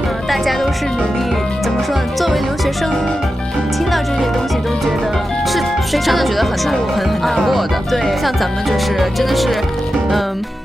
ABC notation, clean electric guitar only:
X:1
M:4/4
L:1/8
Q:1/4=188
K:Cm
V:1 name="Clean electric guitar"
A c2 c2 c3 | c4 G G2 z | =B d3 d d3 | d4 B B2 z |
c f2 f c c2 z | c c6 z | =B d2 z d2 G2 | B F2 G3 z2 |]